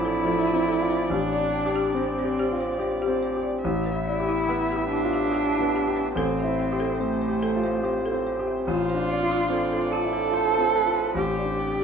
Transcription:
Already playing: A1 F3 C4 D4 E4 F4 A4 D5
0.05 A4
0.25 F3 A4
0.47 F4
0.53 C4
0.69 A4
0.81 F4
0.91 C5
1.10 A1 D4 G4
1.32 D5
1.38 D4
1.54 G5
1.66 G4
1.76 G4
1.95 C4 C5
2.19 C5
2.24 G4
2.39 G4
2.52 F4
2.60 C5
2.79 G4 C5
3.02 G4
3.08 C4
3.23 C5
3.37 G4
3.43 D5
3.64 A1 B3 E4 E5
3.86 B4
3.92 E4
4.06 E4 D5
4.20 G4
4.29 E4
4.48 B3 G4
4.72 G4
4.76 G4
4.89 D4 E4
5.04 F4
5.13 G4
5.32 G4
5.55 E4
5.61 B3
5.76 G4
5.87 G4
5.97 B4
6.15 A1 C4 G4 A4 C5
6.38 E5
6.44 E4
6.59 G5
6.72 G4
6.80 A4
7.00 A3 C4 C5
7.22 C5
7.28 G4
7.43 A4
7.56 F4
7.63 C5
7.83 G4 C5
8.06 A4
8.12 C4
8.27 C5
8.39 G4
8.47 E5
8.67 A1 D4 F4 C5
8.90 C5
8.94 D4
9.10 D5
9.23 F4
9.31 F4
9.49 C4 A4 D5
9.72 F4 A4
9.91 F4 A4
10.04 E4
10.13 A4
10.30 F4 A4 C5
10.54 F4
10.59 C4
10.75 A4 B4
10.86 F4
10.96 C5
11.15 A1 C4 G4 C5
11.38 D5
11.44 D4
11.59 D5 G5
11.72 G4

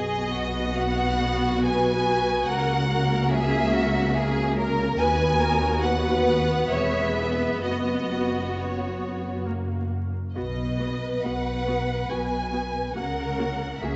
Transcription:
Already playing: B1 B2 B3 F#4 G#4 D#5
0.33 F#4
0.75 F#4 F#5
1.63 B4 G#5
2.48 C#2 C#3 A#3 A#4 F#5
2.91 A#4
3.31 G#4 E5
3.73 F#4
4.16 G#4
4.58 A#4
4.98 D#2 B3 F#4 B4 G#5
5.41 A#4
5.82 B4 F#5
6.71 E1 E2 G#4 C#5 E5
7.17 B4
7.62 F#1 F#2 F#4 D#5
8.57 C#5
9.47 A#3
10.36 B1 B2 B3 F#4 B4 D#5
10.79 B3 F#4
11.23 B1 B2 B3 F#4 F#5
11.66 B3 F#4
12.09 B1 B2 B3 F#4 G#5
12.52 B3 F#4
12.95 C#2 C#3 A#3 F#4 A#4 F#5
13.38 A#3 F#4
13.82 C#2 C#3 A#3 F#4 G#4 E5

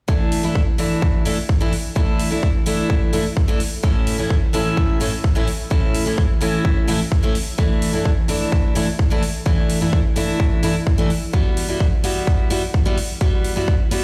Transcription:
0.08 E3 A3 D4 E4, kick
0.32 open hi-hat
0.43 E3 A3 D4 E4
0.55 kick
0.78 E3 A3 D4 E4, open hi-hat
1.02 kick
1.25 E3 A3 D4 E4, open hi-hat
1.49 kick
1.60 E3 A3 D4 E4
1.73 open hi-hat
1.95 E3 A3 D4 E4, kick
2.19 open hi-hat
2.30 E3 A3 D4 E4
2.43 kick
2.66 E3 A3 D4 E4, open hi-hat
2.90 kick
3.13 E3 A3 D4 E4, open hi-hat
3.37 kick
3.48 E3 A3 D4 E4
3.60 open hi-hat
3.83 A2 E3 A3 C#4 E4, kick
4.07 open hi-hat
4.18 A2 E3 A3 C#4 E4
4.30 kick
4.53 A2 E3 A3 C#4 E4, open hi-hat
4.77 kick
5.00 A2 E3 A3 C#4 E4, open hi-hat
5.24 kick
5.35 A2 E3 A3 C#4 E4
5.48 open hi-hat
5.70 A2 E3 A3 C#4 E4, kick
5.95 open hi-hat
6.05 A2 E3 A3 C#4 E4
6.18 kick
6.41 A2 E3 A3 C#4 E4, open hi-hat
6.65 kick
6.87 A2 E3 A3 C#4 E4, open hi-hat
7.12 kick
7.23 A2 E3 A3 C#4 E4
7.35 open hi-hat
7.58 E3 A3 D4 E4, kick
7.82 open hi-hat
7.93 E3 A3 D4 E4
8.05 kick
8.28 E3 A3 D4 E4, open hi-hat
8.52 kick
8.75 E3 A3 D4 E4, open hi-hat
8.99 kick
9.10 E3 A3 D4 E4
9.23 open hi-hat
9.46 E3 A3 D4 E4, kick
9.70 open hi-hat
9.81 E3 A3 D4 E4
9.93 kick
10.16 E3 A3 D4 E4, open hi-hat
10.40 kick
10.63 E3 A3 D4 E4, open hi-hat
10.87 kick
10.98 E3 A3 D4 E4
11.10 open hi-hat
11.33 G3 B3 E4 F#4, kick
11.57 open hi-hat
11.68 G3 B3 E4 F#4
11.80 kick
12.04 G3 B3 E4 F#4, open hi-hat
12.27 kick
12.50 G3 B3 E4 F#4, open hi-hat
12.74 kick
12.85 G3 B3 E4 F#4
12.98 open hi-hat
13.21 G3 B3 E4 F#4, kick
13.44 open hi-hat
13.56 G3 B3 E4 F#4
13.68 kick
13.91 G3 B3 E4 F#4, open hi-hat

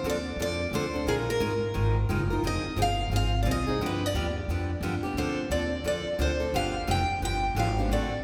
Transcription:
0.03 D#2 D3 F3 C4 D4 A4
0.09 D5
0.36 F2 D3 F3 C4 D4
0.40 A4 D5
0.71 D2 D3 F3 C4 D4 A4 C5
0.94 C4 D4 A4
1.06 A#1 D#3 G#3 D#4 F4 G#4 A#4
1.30 A#4
1.40 G#1 D#3 G#3 D#4 F4 A#4
1.74 G#1 D#3 G#3 D#4 F4 A#4
2.09 F#1 D#3 G#3 D#4 F4 A#4
2.30 D#4 F4 A#4
2.43 F1 F3 C4 D#4 G#4
2.47 D#5
2.64 muted upright bass stroke
2.76 G1 F3 C4 D#4 G#4
2.82 F5
3.10 G#1 F3 C4 D#4 G#4
3.16 F5
3.43 C2 F3 C4 D#4 D5
3.47 G#4
3.51 D#5
3.67 C4 D#4 G#4
3.80 G2 D3 F3 B3 D4 G4
3.86 B4
4.06 D5
4.14 D#2 D3 F3 B3 D4 G4
4.48 F2 D3 F3 B3 D4 G4
4.81 G2 D3 F3 B3 D4 G4
5.02 B3 D4 G4, muted upright bass stroke
5.14 D2 D3 F3 C4
5.18 D4 A4 C5
5.50 D#2 D3 F3 C4 D4 A4 D5
5.84 F2 D3 F3 C4 D4 A4 D5
6.05 muted upright bass stroke
6.19 D2 D3 F3 C4 D4 A4 C5
6.40 C4 D4 A4
6.53 G1 D3 F3 B3 D4 G4 F5
6.87 F1 D3 F3 B3 D4 G4 G5
7.09 muted upright bass stroke
7.21 G1 D3 F3 B3 D4 G4
7.25 G5
7.55 G#1 D3 F3 B3 D4 G4
7.59 F5
7.78 B3 D4 G4
7.89 A1 D3 A3 C4 F#4 D5
7.93 A4

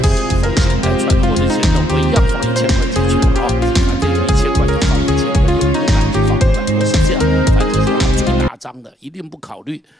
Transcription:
0.03 F1 G#3 C4 F4 G#4 C5, kick, closed hi-hat, crash
0.17 closed hi-hat
0.30 F1, kick, closed hi-hat
0.43 A#4, closed hi-hat
0.57 F1, kick, snare, closed hi-hat
0.70 closed hi-hat
0.83 F1 G4, closed hi-hat
1.10 F1, kick, closed hi-hat
1.23 F4, closed hi-hat
1.36 F1, closed hi-hat
1.50 D#4, closed hi-hat
1.63 D#2, kick, snare, closed hi-hat
1.76 closed hi-hat
1.90 D#2 G4, closed hi-hat
2.03 closed hi-hat
2.16 A#1 A#3 C#4 F4 A#4, kick, closed hi-hat
2.29 closed hi-hat
2.43 A#2, closed hi-hat
2.56 C5, closed hi-hat
2.69 F1, kick, snare, closed hi-hat
2.82 closed hi-hat
2.96 F1 G#4, closed hi-hat
3.22 A#1, kick, closed hi-hat
3.36 G4, closed hi-hat
3.49 A#1, closed hi-hat
3.62 F4, closed hi-hat
3.75 F2, kick, snare, closed hi-hat
3.89 closed hi-hat
4.02 F2 G#4, closed hi-hat
4.15 closed hi-hat
4.29 C#2 G#3 G#4 C#5, kick, closed hi-hat
4.42 closed hi-hat
4.55 C#2, kick, closed hi-hat
4.68 A#4, closed hi-hat
4.82 C#2, kick, snare, closed hi-hat
4.95 closed hi-hat
5.08 C#2 G#4, closed hi-hat
5.35 C#2, kick, closed hi-hat
5.48 F4, closed hi-hat
5.61 C#2, closed hi-hat
5.74 D#4, closed hi-hat
5.88 G#1, kick, snare, closed hi-hat
6.01 closed hi-hat
6.14 G#1 G4, closed hi-hat
6.28 closed hi-hat
6.41 G#1 C4 D#4 C5, kick, closed hi-hat
6.54 closed hi-hat
6.67 G#2, closed hi-hat
6.81 C5, closed hi-hat
6.94 D#2, kick, snare, closed hi-hat
7.07 closed hi-hat
7.20 D#2 A#4, closed hi-hat
7.47 G#1, kick, closed hi-hat
7.60 G#4, closed hi-hat
7.74 G#1, closed hi-hat
7.87 G4, closed hi-hat
8.00 C2, kick, snare, closed hi-hat
8.13 closed hi-hat
8.27 C2 F4, closed hi-hat
8.40 closed hi-hat

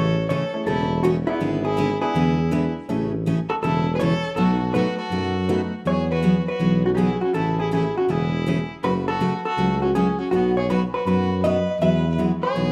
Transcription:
Already playing: A1 C#3 E3 A3 C#4 G#4 A4 C#5
0.29 C#3 E3 A3 C#4 G#4 A4 C#5
0.53 A3 C#4 E4 G#4 A4
0.66 E1 C#3 E3 A3 C#4 E4 G#4 A4
1.03 C#3 E3 A3 C#4 F#4 G#4
1.26 B3 D4 E4 G#4 B4
1.40 G#1 D3 G#3 B3 E4 G#4
1.65 E4 G#4
1.77 D3 G#3 B3 E4 G#4
2.01 B3 D4 E4 G#4 B4
2.15 E2 D3 G#3 B3 E4 G#4
2.51 D3 G#3 B3 D4 E4 G#4 B4
2.88 A1 C#3 E3 A3 C#4 E4 G#4 A4
3.26 C#3 E3 A3 C#4 G#4
3.49 F#4 A4
3.62 E1 C#3 E3 A3 C#4 E4 G#4 A4
3.95 G#4 B4
3.99 C#3 E3 A3 C#4 G#4 A4 C#5
4.36 B1 B2 F#3 A3 D#4 F#4 A4
4.74 B2 F#3 A3 B3 D#4 F#4 A4 B4
4.98 F#4 A4
5.11 F#2 B2 F#3 A3 D#4 F#4
5.48 B2 F#3 A3 B3 D#4 F#4 B4
5.85 E2 E3 F#3 B3 F#4 G#4 C#5
6.11 F#4 B4
6.22 E3 F#3 B3 F#4 G#4
6.48 F#4 B4
6.59 B1 E3 F#3 B3 F#4 G#4
6.85 C#4 F#4
6.95 E3 F#3 B3 D#4 F#4 G4 G#4
6.99 E4 G#4
7.21 C#4 F#4
7.34 A1 C#3 E3 A3 C#4 E4 G#4 A4
7.60 E4 G#4
7.71 C#3 E3 A3 C#4 E4 G#4
7.98 C#4 F#4
8.08 E1 C#3 E3 A3 C#4 E4 G#4
8.46 C#3 E3 A3 C#4 G#4
8.83 F#1 C#3 F#3 A3 C#4 F#4 B4
9.08 F#4 A4
9.20 C#3 F#3 A3 C#4 F#4
9.45 F#4 A4
9.58 C#2 C#3 F#3 A3 C#4 F#4
9.82 C#4 F#4
9.95 C#3 F#3 A3 C#4 F#4 G#4
10.19 C#4 F#4
10.31 B1 B2 F#3 B3 D#4 F#4
10.57 G#4 C#5
10.70 B2 F#3 B3 D#4 F#4 B4
10.94 F#4 B4
11.06 F#2 B2 F#3 B3 D#4 F#4 B4
11.43 B2 F#3 B3 D#4 F#4 B4 D#5
11.80 E2 E3 F#3 B3 F#4 G#4 B4 E5
12.18 E3 F#3 G#3 B3 E4 F#4 G#4
12.42 G#4 C#5
12.55 B1 E3 F#3 B3 F#4 G#4

